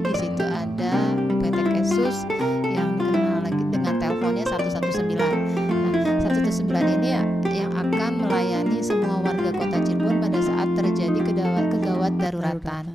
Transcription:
0.00 0.16 F2 medium
0.00 0.90 A3 medium
0.05 0.14 C5 medium
0.14 0.53 F2 medium
0.14 0.40 D5 loud
0.40 0.53 G4 loud
0.54 0.78 A2 medium
0.78 0.91 A#2 medium
0.92 1.67 C3 medium
0.92 1.29 G3 soft
0.92 2.42 A#3 soft
0.92 1.65 D4 soft
0.92 1.17 G4 soft
1.18 1.53 G4 soft
1.30 2.02 G3 medium
1.53 1.66 F4 medium
1.65 2.38 G2 medium
1.65 1.91 E4 medium
1.91 2.04 F4 medium
2.03 2.39 G3 medium
2.03 2.29 G4 medium
2.30 2.40 A4 medium
2.39 3.13 C3 medium
2.39 2.63 A#4 loud
2.64 2.77 A4 medium
2.76 3.84 G3 medium
2.76 3.00 G4 medium
3.00 3.13 F4 medium
3.14 3.85 G2 medium
3.14 3.38 E4 loud
3.52 3.73 D3 medium
3.74 3.86 C3 medium
3.87 4.59 A#2 medium
3.87 4.46 C5 soft
4.10 4.23 A4 medium
4.21 5.30 A#3 medium
4.21 4.47 A#4 medium
4.46 4.59 C5 medium
4.58 4.93 F2 medium
4.58 4.82 D5 loud
4.83 4.95 C5 loud
4.94 5.17 G#2 medium
4.94 5.19 G#4 medium
5.18 5.30 G2 medium
5.18 5.32 A#4 loud
5.30 6.05 F2 medium
5.30 5.68 A3 medium
5.30 6.29 C4 medium
5.30 5.57 A4 medium
5.57 5.69 G4 medium
5.69 6.43 A3 medium
5.69 5.94 F4 medium
5.94 6.05 E4 medium
6.05 6.81 F2 medium
6.05 6.29 D#4 medium
6.30 6.43 C4 medium
6.44 6.80 A3 medium
6.70 6.81 C4 soft
6.81 7.57 F2 medium
6.81 7.18 A3 soft
6.81 7.10 C4 soft
6.81 7.43 D#4 medium
7.10 7.83 C4 soft
7.19 7.94 A3 medium
7.45 8.31 G4 medium
7.58 8.31 F2 medium
7.84 8.19 C4 soft
7.93 8.30 A3 medium
7.93 8.30 A4 medium
8.19 8.33 C4 soft
8.30 9.04 A#2 medium
8.30 9.27 A#4 loud
8.55 9.75 D4 soft
8.66 9.74 A#3 medium
8.90 9.03 G#4 medium
9.02 9.37 F2 medium
9.02 9.24 G4 medium
9.26 9.54 G4 medium
9.38 9.62 G#2 medium
9.38 9.48 F4 medium
9.54 9.61 F#4 medium
9.61 9.73 G2 medium
9.61 10.48 G4 medium
9.73 10.46 F2 medium
9.73 10.09 A3 soft
9.73 9.99 D#4 soft
10.00 10.10 D#4 soft
10.10 10.83 A3 medium
10.10 11.07 D#4 soft
10.34 11.44 F4 medium
10.46 11.18 F2 medium
10.84 11.20 A3 medium
11.08 11.20 D#4 soft
11.19 11.93 F2 medium
11.19 11.81 G4 soft
11.45 12.19 A4 medium
11.56 12.26 A3 medium
11.56 12.26 D#4 medium
11.82 12.18 G4 medium
11.95 12.26 F2 medium
12.20 12.26 G4 soft

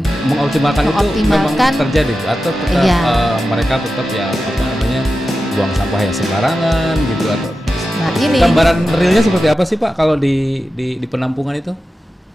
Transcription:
0.05 0.75 A2 medium
0.05 0.75 E3 medium
0.05 0.78 A3 medium
0.05 0.76 C#4 medium
0.05 0.75 E4 medium
0.05 kick medium
0.05 closed hi-hat medium
0.29 closed hi-hat soft
0.53 closed hi-hat medium
0.75 1.94 A2 medium
0.75 1.95 E3 medium
0.75 1.95 A3 medium
0.75 1.94 C#4 medium
0.75 1.94 E4 medium
0.75 kick medium
0.75 closed hi-hat medium
0.99 kick medium
0.99 closed hi-hat medium
1.24 kick medium
1.24 closed hi-hat medium
1.48 closed hi-hat medium
1.73 closed hi-hat medium
1.94 2.65 G2 medium
1.94 2.65 D3 medium
1.94 2.68 G3 medium
1.94 2.66 B3 medium
1.94 2.66 D4 medium
1.94 kick medium
1.94 closed hi-hat medium
2.20 closed hi-hat medium
2.43 closed hi-hat medium
2.67 3.62 G2 medium
2.67 3.62 D3 medium
2.67 3.63 G3 medium
2.67 3.61 B3 medium
2.67 3.61 D4 medium
2.67 kick medium
2.67 closed hi-hat medium
2.91 kick medium
2.91 closed hi-hat medium
3.14 kick medium
3.14 closed hi-hat soft
3.38 closed hi-hat medium
3.62 4.34 C3 medium
3.62 4.35 G3 medium
3.62 4.36 C4 medium
3.62 4.36 E4 medium
3.62 kick medium
3.62 closed hi-hat soft
3.86 closed hi-hat medium
4.10 closed hi-hat medium
4.33 5.51 C3 medium
4.33 5.52 G3 medium
4.33 5.53 C4 medium
4.33 5.54 E4 medium
4.33 snare loud
4.33 closed hi-hat medium
4.57 kick medium
4.57 closed hi-hat medium
4.81 kick loud
4.81 closed hi-hat medium
5.05 kick medium
5.05 closed hi-hat medium
5.28 snare loud
5.28 closed hi-hat medium
5.51 6.22 C3 medium
5.51 6.23 G3 medium
5.51 6.23 C4 medium
5.51 6.24 E4 medium
5.51 closed hi-hat medium
5.76 kick medium
5.76 closed hi-hat medium
5.99 closed hi-hat medium
6.23 7.42 C3 medium
6.23 7.42 G3 medium
6.23 7.42 C4 medium
6.23 7.42 E4 medium
6.23 snare medium
6.23 closed hi-hat medium
6.48 closed hi-hat medium
6.72 kick loud
6.72 closed hi-hat medium
6.96 kick medium
6.96 closed hi-hat medium
7.20 snare loud
7.20 closed hi-hat medium
7.44 closed hi-hat soft
7.67 8.12 A1 medium
7.67 8.14 A2 medium
7.67 8.14 E3 medium
7.67 8.14 A3 medium
7.67 kick loud
7.67 crash medium
7.92 closed hi-hat medium
8.14 8.38 G2 medium
8.14 8.38 G3 loud
8.14 8.38 D4 medium
8.14 8.38 G4 loud
8.14 snare loud
8.14 closed hi-hat medium
8.39 8.62 A1 medium
8.39 8.62 A2 medium
8.39 8.62 E3 medium
8.39 8.63 A3 medium
8.39 kick loud
8.39 closed hi-hat medium
8.63 8.85 A1 medium
8.63 8.82 A2 medium
8.63 8.82 E3 medium
8.63 kick medium
8.63 closed hi-hat medium
8.86 9.08 D2 medium
8.86 9.10 D3 medium
8.86 9.10 A3 medium
8.86 9.10 D4 loud
8.86 closed hi-hat medium
9.10 9.54 A1 medium
9.10 9.54 A2 medium
9.10 9.54 E3 medium
9.10 9.54 A3 loud
9.10 snare loud
9.10 closed hi-hat medium
9.36 closed hi-hat medium
9.48 snare soft

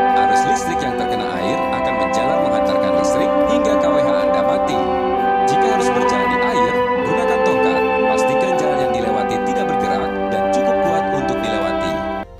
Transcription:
0.00 1.34 G2 soft
0.00 1.33 B3 soft
0.00 0.90 G4 medium
0.00 0.91 G5 medium
0.89 1.40 F#4 soft
0.89 1.35 F#5 medium
1.36 6.96 G2 medium
1.36 5.17 C4 soft
1.36 2.34 E4 medium
1.36 2.30 E5 medium
2.31 4.66 D4 medium
2.31 4.66 D5 medium
4.65 5.15 F#4 medium
4.65 5.11 F#5 medium
5.11 7.01 B3 medium
5.11 6.07 G4 medium
5.11 6.04 G5 medium
6.02 7.02 B4 medium
6.02 6.99 B5 medium
7.00 8.02 C2 medium
7.00 9.01 C4 medium
7.00 8.51 A4 medium
7.00 8.54 A5 medium
8.00 9.05 D2 soft
8.51 9.05 F#4 soft
8.51 9.03 F#5 medium
9.03 12.23 G2 soft
9.03 9.98 B3 soft
9.03 12.23 G4 medium
9.03 12.19 G5 medium
10.10 11.20 D4 soft
11.19 12.23 E4 medium

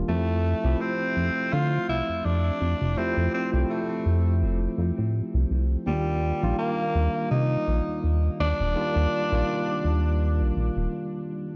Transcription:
0.00 0.11 D#3 medium
0.00 0.11 G3 medium
0.00 0.10 A#3 medium
0.00 0.10 D4 medium
0.00 0.10 F4 medium
0.08 0.54 F2 loud
0.08 0.59 F3 medium
0.08 0.60 A3 medium
0.08 0.82 A3 loud
0.08 0.60 C4 medium
0.08 0.60 E4 medium
0.08 0.60 G4 medium
0.64 0.75 C2 loud
0.64 0.78 F3 medium
0.64 0.78 A3 medium
0.64 0.78 C4 medium
0.64 0.78 E4 medium
0.64 0.78 G4 medium
0.80 1.54 C4 loud
1.17 1.30 F2 medium
1.53 1.79 D3 medium
1.53 1.88 F4 loud
1.89 2.03 C2 medium
1.89 2.27 E4 loud
2.09 2.22 F2 soft
2.25 2.51 F2 medium
2.25 2.99 D4 loud
2.61 2.75 F2 medium
2.81 2.97 F1 loud
2.97 3.13 F2 soft
2.97 3.48 F3 medium
2.97 3.49 A3 medium
2.97 3.49 C4 medium
2.97 3.33 C4 loud
2.97 3.49 E4 medium
2.97 3.49 G4 loud
3.17 3.28 F2 loud
3.34 3.50 C4 medium
3.52 3.65 C2 medium
3.52 5.82 F3 medium
3.52 5.82 A3 medium
3.52 5.83 C4 medium
3.52 5.83 E4 medium
3.52 5.84 G4 medium
3.70 4.38 A3 medium
4.06 4.44 F2 medium
4.42 4.68 F1 loud
4.78 4.92 F2 loud
4.98 5.22 A2 medium
5.34 5.45 C2 loud
5.51 5.76 C2 medium
5.86 6.32 D#2 loud
5.86 6.38 D#3 medium
5.86 6.38 G3 medium
5.86 6.55 G3 medium
5.86 6.38 A#3 medium
5.86 6.38 D4 medium
5.86 6.38 F4 medium
6.42 6.54 A#1 medium
6.42 6.56 D#3 medium
6.42 6.56 G3 medium
6.42 6.56 A#3 medium
6.42 6.56 D4 medium
6.42 6.57 F4 medium
6.58 7.27 A#3 loud
6.95 7.09 D#2 medium
7.31 7.57 C3 medium
7.31 7.99 D#4 loud
7.68 7.81 A#1 medium
7.88 8.00 D#2 soft
8.04 8.29 D#2 medium
8.40 8.53 D#2 medium
8.40 10.89 D4 loud
8.60 8.76 D#1 loud
8.75 8.92 D#2 soft
8.75 9.27 D#3 medium
8.75 9.27 G3 medium
8.75 9.27 A#3 medium
8.75 9.27 D4 medium
8.75 9.27 F4 loud
8.96 9.07 D#2 medium
9.30 9.43 A#1 loud
9.30 10.92 D#3 medium
9.30 10.92 G3 medium
9.30 10.93 A#3 medium
9.30 10.93 D4 medium
9.30 10.94 F4 medium
9.84 10.42 D#2 medium
10.40 10.51 A#1 medium
10.56 10.70 A#1 medium
10.76 10.88 D#1 medium

